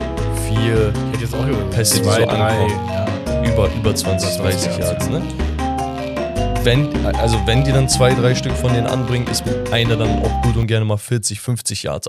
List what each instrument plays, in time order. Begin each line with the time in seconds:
Already playing: upright bass C2, baritone saxophone E2, vibraphone E5
0.00 grand piano E3 E4 G#4
0.17 upright bass G#1, grand piano E3 E4 G#4, high bongo, high timbale, short guiro, maracas
0.37 high bongo, high conga, long guiro, maracas
0.56 upright bass A#1, grand piano C3 C4 C5, high bongo, high conga, high timbale, claves, maracas
0.75 upright bass C2, high bongo, low bongo, high conga, short guiro, maracas
0.94 grand piano C3 C4 C5, high conga, short guiro, maracas
1.14 high bongo, high conga, high timbale, long guiro, claves, maracas
1.33 grand piano C3 C4 C5, maracas
1.52 grand piano D#3 D#4 D#5, high bongo, high conga, high timbale, low timbale, short guiro, maracas
1.72 upright bass G2, vibraphone C5, high conga, short guiro, maracas
1.91 grand piano C3 C4 C5, vibraphone A#4, high bongo, high conga, low conga, high timbale, long guiro, claves, maracas
2.10 grand piano D#3 D#4 D#5, vibraphone D5, high conga, low conga, maracas
2.30 upright bass F#2, vibraphone G5, high bongo, low bongo, high conga, high timbale, low timbale, short guiro, maracas
2.49 grand piano A#2 A#3 A#4, vibraphone A#5, high conga, high timbale, short guiro, claves, maracas
2.69 grand piano A#2 A#3 A#4, vibraphone G#5, high bongo, long guiro, maracas
2.88 vibraphone E5, high conga, high timbale, maracas
3.07 grand piano C#3 C#4 C#5, vibraphone C5, high bongo, high conga, high timbale, low timbale, short guiro, claves, maracas
3.26 upright bass C#2, grand piano A#2 A#3 A#4, vibraphone D#5, high bongo, high conga, short guiro, maracas
3.45 vibraphone C#5, high bongo, high conga, high timbale, long guiro, maracas
3.65 upright bass D#2, grand piano C#3 C#4 C#5, high bongo, high conga, high timbale, claves, maracas
3.84 upright bass F2, high bongo, low bongo, high conga, low timbale, short guiro, maracas
4.03 grand piano F3 F4 F5, vibraphone E5, high bongo, high conga, high timbale, short guiro, maracas
4.23 vibraphone D#5, high bongo, high conga, high timbale, long guiro, claves, maracas
4.42 grand piano C3 C4 C5, vibraphone C5, high conga, maracas
4.61 grand piano D#3 D#4 D#5, vibraphone D5, high bongo, high conga, high timbale, low timbale, short guiro, maracas
4.81 upright bass C2, vibraphone D#5, high conga, short guiro, maracas
5.00 grand piano C3 C4 C5, high bongo, high conga, low conga, high timbale, long guiro, claves, maracas
5.20 grand piano D#3 D#4 D#5, high conga, low conga, maracas
5.39 upright bass D2, high bongo, low bongo, high conga, high timbale, low timbale, short guiro, maracas
5.58 grand piano C3 C4 C5, vibraphone G5, high conga, high timbale, short guiro, claves, maracas
5.78 grand piano C3 C4 C5, vibraphone F5, high bongo, long guiro, maracas
5.97 vibraphone D5, high conga, high timbale, maracas
6.16 grand piano F3 F4 F5, vibraphone E5, high bongo, high conga, high timbale, low timbale, short guiro, claves, maracas
6.36 upright bass G1, grand piano B2 B3 B4, vibraphone F5, high bongo, high conga, short guiro, maracas
6.55 high bongo, high conga, high timbale, long guiro, maracas
6.75 upright bass B1, grand piano D3 D4 D5, high bongo, high conga, high timbale, claves, maracas
6.94 upright bass C2, high bongo, low bongo, high conga, low timbale, short guiro, maracas
7.13 grand piano G3 G4 G5, vibraphone G#5, high bongo, high timbale, short guiro, maracas
7.33 vibraphone G5, high bongo, high conga, high timbale, long guiro, claves, maracas
7.52 grand piano C3 C4 C5, vibraphone D#5, high conga, maracas
7.72 grand piano D#3 D#4 D#5, vibraphone F5, high bongo, high conga, high timbale, low timbale, short guiro, maracas
7.91 upright bass C2, vibraphone G5, high conga, short guiro, maracas
8.10 grand piano C3 C4 C5, high bongo, high conga, low conga, high timbale, long guiro, claves, maracas
8.30 grand piano D#3 D#4 D#5, high conga, low conga, maracas
8.49 upright bass D2, vibraphone D#5, high bongo, low bongo, high conga, high timbale, low timbale, short guiro, maracas
8.68 grand piano C3 C4 C5, vibraphone F5, high conga, high timbale, short guiro, claves, maracas
8.88 grand piano C3 C4 C5, high bongo, high conga, long guiro, maracas
9.07 high conga, high timbale, maracas
9.27 grand piano F3 F4 F5, high bongo, high conga, high timbale, low timbale, short guiro, claves, maracas
9.46 upright bass G1, grand piano B2 B3 B4, high bongo, high conga, short guiro, maracas
9.66 high bongo, high conga, high timbale, long guiro, maracas
9.85 upright bass B1, grand piano D3 D4 D5, high bongo, high conga, high timbale, claves, maracas
10.04 upright bass C2, vibraphone F5, high bongo, low bongo, high conga, low timbale, short guiro, maracas
10.24 grand piano G3 G4 G5, vibraphone G5, high bongo, high conga, high timbale, short guiro, maracas
10.43 high bongo, high conga, high timbale, long guiro, claves, maracas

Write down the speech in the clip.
vier, Ich hätte jetzt auch gesagt, so Pässe, die zwei, so drei, ankommen. ja. über, über 20, Über 20 30 Yards, ja. ne? Wenn, also wenn die dann zwei, drei Stück von denen anbringen, ist einer dann auch gut und gerne mal 40, 50 Yards.